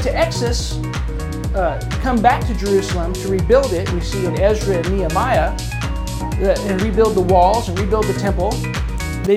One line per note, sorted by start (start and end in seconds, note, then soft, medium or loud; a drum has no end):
0.00 0.17 F#2 medium
0.00 0.32 F#3 medium
0.00 0.32 B3 medium
0.00 0.32 D#4 medium
0.00 0.32 B4 loud
0.10 muted clean electric guitar stroke medium
0.10 closed hi-hat soft
0.22 0.32 B2 medium
0.22 0.71 D#4 medium
0.22 0.71 A#4 medium
0.22 0.71 B4 medium
0.22 closed hi-hat medium
0.22 maracas medium
0.34 0.44 B2 loud
0.34 0.48 F#3 loud
0.34 0.48 B3 medium
0.34 0.48 D#4 medium
0.34 0.48 A#4 loud
0.34 closed hi-hat soft
0.34 maracas soft
0.46 0.56 B1 medium
0.46 kick loud
0.46 closed hi-hat medium
0.59 kick medium
0.59 closed hi-hat soft
0.59 maracas soft
0.70 0.90 B2 medium
0.70 0.93 F#3 medium
0.70 0.93 B3 medium
0.70 0.93 D#4 medium
0.70 0.93 A#4 medium
0.70 closed hi-hat medium
0.70 maracas loud
0.83 1.14 D#4 medium
0.83 1.14 A#4 medium
0.83 1.14 C#5 medium
0.83 closed hi-hat soft
0.95 1.14 B1 medium
0.95 kick loud
0.95 clap loud
0.95 closed hi-hat medium
1.08 1.54 F#3 medium
1.08 1.54 C#4 medium
1.08 1.54 D#4 medium
1.08 1.54 A#4 loud
1.08 closed hi-hat soft
1.19 1.29 D#2 medium
1.19 1.88 D#4 medium
1.19 1.88 F#4 medium
1.19 1.68 C#5 medium
1.19 closed hi-hat medium
1.19 maracas medium
1.32 1.41 A#1 medium
1.32 closed hi-hat soft
1.32 maracas soft
1.44 kick loud
1.44 closed hi-hat medium
1.56 1.70 F#3 medium
1.56 1.70 C#4 medium
1.56 1.70 D#4 medium
1.56 1.70 A#4 medium
1.56 closed hi-hat soft
1.56 maracas soft
1.68 1.78 A#1 medium
1.68 1.76 A#5 medium
1.68 maracas medium
1.76 1.92 F#5 medium
1.81 1.93 A#1 medium
1.81 closed hi-hat soft
1.81 maracas soft
1.92 2.12 D#2 medium
1.92 2.27 F#3 medium
1.92 2.27 C#4 medium
1.92 2.27 D#4 medium
1.92 2.27 C#5 loud
1.92 2.05 D#5 medium
1.92 kick loud
1.92 clap loud
1.92 closed hi-hat medium
2.06 muted clean electric guitar stroke medium
2.06 closed hi-hat soft
2.17 2.27 A#1 medium
2.17 muted clean electric guitar stroke soft
2.17 closed hi-hat medium
2.17 maracas medium
2.25 2.41 C#5 medium
2.30 2.39 A#1 medium
2.30 2.40 F#3 loud
2.30 2.40 C#4 medium
2.30 2.40 D#4 medium
2.30 2.40 A#4 loud
2.30 closed hi-hat soft
2.30 maracas soft
2.41 2.60 F#4 loud
2.41 2.60 G#4 medium
2.41 2.60 B4 loud
2.41 kick loud
2.41 closed hi-hat medium
2.54 closed hi-hat soft
2.66 2.85 G#1 medium
2.66 2.88 G#3 medium
2.66 2.88 D#4 medium
2.66 2.88 F#4 medium
2.66 2.88 B4 medium
2.66 open hi-hat loud
2.66 maracas medium
2.79 3.09 F#4 medium
2.79 3.09 G#4 medium
2.79 3.09 B4 medium
2.79 closed hi-hat soft
2.90 3.09 G#2 medium
2.90 kick loud
2.90 clap loud
2.90 closed hi-hat medium
3.03 3.38 G#3 medium
3.03 3.38 D#4 medium
3.03 3.38 F#4 medium
3.03 3.38 B4 loud
3.03 closed hi-hat soft
3.15 3.25 G#1 medium
3.15 open hi-hat loud
3.15 maracas medium
3.27 3.36 G#1 medium
3.27 closed hi-hat soft
3.27 maracas soft
3.39 3.49 F#2 medium
3.39 3.70 F4 medium
3.39 3.70 F#4 medium
3.39 3.70 A#4 medium
3.39 kick loud
3.39 closed hi-hat medium
3.52 3.65 F#3 medium
3.52 3.65 C#4 medium
3.52 3.65 F4 medium
3.52 3.65 A#4 medium
3.52 muted fingered electric bass stroke soft
3.52 closed hi-hat soft
3.52 maracas soft
3.63 3.73 F#1 medium
3.63 open hi-hat loud
3.63 maracas loud
3.76 3.85 F#1 medium
3.76 closed hi-hat soft
3.76 maracas soft
3.87 4.22 F#3 medium
3.87 4.22 B3 medium
3.87 4.22 D#4 medium
3.87 4.22 B4 loud
3.87 kick loud
3.87 clap loud
3.87 closed hi-hat medium
4.00 muted clean electric guitar stroke medium
4.00 closed hi-hat soft
4.11 4.22 B2 medium
4.11 4.61 D#4 medium
4.11 4.61 A#4 medium
4.11 4.61 B4 loud
4.11 open hi-hat loud
4.11 maracas medium
4.25 4.34 B2 loud
4.25 4.38 F#3 loud
4.25 4.38 B3 medium
4.25 4.38 D#4 medium
4.25 4.39 A#4 loud
4.25 closed hi-hat soft
4.25 maracas soft
4.37 4.47 B1 medium
4.37 kick loud
4.37 closed hi-hat medium
4.37 maracas soft
4.50 kick medium
4.50 closed hi-hat soft
4.50 maracas soft
4.61 4.80 B2 medium
4.61 4.83 F#3 medium
4.61 4.83 B3 medium
4.61 4.83 D#4 medium
4.61 4.83 A#4 medium
4.61 open hi-hat medium
4.61 maracas medium
4.74 5.04 D#4 medium
4.74 5.04 A#4 medium
4.74 5.04 B4 medium
4.74 closed hi-hat soft
4.85 5.04 B1 medium
4.85 kick loud
4.85 clap loud
4.85 closed hi-hat medium
4.98 5.44 F#3 medium
4.98 5.44 C#4 medium
4.98 5.44 D#4 medium
4.98 5.44 A#4 loud
4.98 closed hi-hat soft
4.98 maracas soft
5.09 5.20 D#2 medium
5.09 5.79 D#4 medium
5.09 5.79 F#4 medium
5.09 5.79 C#5 medium
5.09 5.33 D#5 medium
5.09 open hi-hat loud
5.09 maracas medium
5.22 5.31 A#1 medium
5.22 closed hi-hat soft
5.22 maracas soft
5.34 5.44 D#2 medium
5.34 5.69 F#5 medium
5.34 kick loud
5.34 closed hi-hat medium
5.34 maracas soft
5.47 5.60 F#3 medium
5.47 5.60 C#4 medium
5.47 5.60 D#4 medium
5.47 5.61 A#4 medium
5.47 muted fingered electric bass stroke soft
5.47 closed hi-hat soft
5.47 maracas soft
5.58 5.68 A#1 medium
5.58 open hi-hat loud
5.58 maracas medium
5.71 5.80 A#1 medium
5.71 5.82 G#5 medium
5.71 closed hi-hat soft
5.71 maracas soft
5.83 6.17 F#3 medium
5.83 6.17 C#4 medium
5.83 6.17 D#4 medium
5.83 6.17 C#5 loud
5.83 6.28 A#5 medium
5.83 kick loud
5.83 clap loud
5.83 closed hi-hat medium
5.96 muted clean electric guitar stroke medium
5.96 closed hi-hat soft
6.07 6.17 A#1 loud
6.07 muted clean electric guitar stroke soft
6.07 open hi-hat medium
6.07 maracas medium
6.19 6.29 A#1 loud
6.19 6.30 F#3 loud
6.19 6.30 C#4 medium
6.19 6.31 D#4 medium
6.19 6.31 A#4 loud
6.19 closed hi-hat soft
6.19 maracas soft
6.32 6.42 G#2 medium
6.32 6.51 F#4 loud
6.32 6.51 G#4 loud
6.32 6.51 B4 loud
6.32 kick loud
6.32 closed hi-hat medium
6.32 maracas soft
6.44 closed hi-hat soft
6.44 maracas soft
6.55 6.75 G#1 medium
6.55 6.78 G#3 medium
6.55 6.78 D#4 medium
6.55 6.78 F#4 medium
6.55 6.79 B4 loud
6.55 open hi-hat loud
6.55 maracas medium
6.69 6.99 F#4 medium
6.69 6.99 G#4 medium
6.69 6.99 A#4 medium
6.69 closed hi-hat soft
6.69 maracas soft
6.80 6.99 G#2 medium
6.80 kick loud
6.80 clap loud
6.80 closed hi-hat medium
6.93 7.28 G#3 medium
6.93 7.28 B3 loud
6.93 7.28 D#4 medium
6.93 7.28 F#4 medium
6.93 closed hi-hat soft
6.93 maracas soft
7.05 7.15 G#1 loud
7.05 open hi-hat loud
7.05 maracas medium
7.18 7.27 G#1 medium
7.18 closed hi-hat soft
7.18 maracas soft
7.29 7.60 F4 medium
7.29 7.60 F#4 medium
7.29 7.60 A#4 medium
7.29 kick loud
7.29 closed hi-hat medium
7.29 maracas medium
7.42 7.55 F#3 medium
7.42 7.55 C#4 medium
7.42 7.56 F4 medium
7.42 7.56 A#4 medium
7.42 muted fingered electric bass stroke soft
7.42 closed hi-hat soft
7.42 maracas soft
7.54 7.63 F#1 loud
7.54 open hi-hat loud
7.54 maracas medium
7.66 7.75 F#1 loud
7.66 closed hi-hat soft
7.66 maracas soft
7.78 7.97 F#2 medium
7.78 8.12 F#3 loud
7.78 8.12 B3 medium
7.78 8.12 D#4 medium
7.78 8.13 B4 loud
7.78 kick loud
7.78 clap loud
7.78 closed hi-hat medium
7.91 muted clean electric guitar stroke medium
7.91 closed hi-hat soft
8.02 8.12 B2 loud
8.02 8.51 D#4 medium
8.02 8.51 A#4 medium
8.02 8.51 B4 loud
8.02 open hi-hat loud
8.02 maracas medium
8.15 8.24 B2 loud
8.15 8.28 F#3 loud
8.15 8.29 B3 medium
8.15 8.29 D#4 medium
8.15 8.29 A#4 loud
8.15 closed hi-hat soft
8.15 maracas soft
8.27 8.37 B1 medium
8.27 kick loud
8.27 closed hi-hat medium
8.27 maracas medium
8.40 kick medium
8.40 closed hi-hat soft
8.40 maracas soft
8.51 8.70 B2 medium
8.51 8.73 F#3 medium
8.51 8.73 B3 medium
8.51 8.74 D#4 medium
8.51 8.74 A#4 medium
8.51 open hi-hat loud
8.51 maracas medium
8.64 8.94 D#4 medium
8.64 8.94 A#4 medium
8.64 8.94 B4 loud
8.64 closed hi-hat soft
8.64 maracas soft
8.75 8.95 B1 medium
8.75 kick loud
8.75 clap loud
8.75 closed hi-hat medium
8.88 9.27 F#3 medium
8.88 9.27 C#4 medium
8.88 9.27 D#4 medium
8.88 9.27 A#4 loud
8.88 closed hi-hat soft
8.88 maracas soft
9.00 9.10 D#2 loud
9.00 9.27 D#4 medium
9.00 9.27 F#4 medium
9.00 9.27 C#5 loud
9.00 open hi-hat loud
9.00 maracas medium
9.13 9.22 A#1 medium
9.13 closed hi-hat soft
9.13 maracas soft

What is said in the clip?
to exodus, uh, come back to Jerusalem to rebuild it, we see in Ezra and Nehemiah, uh, and rebuild the walls and rebuild the temple, they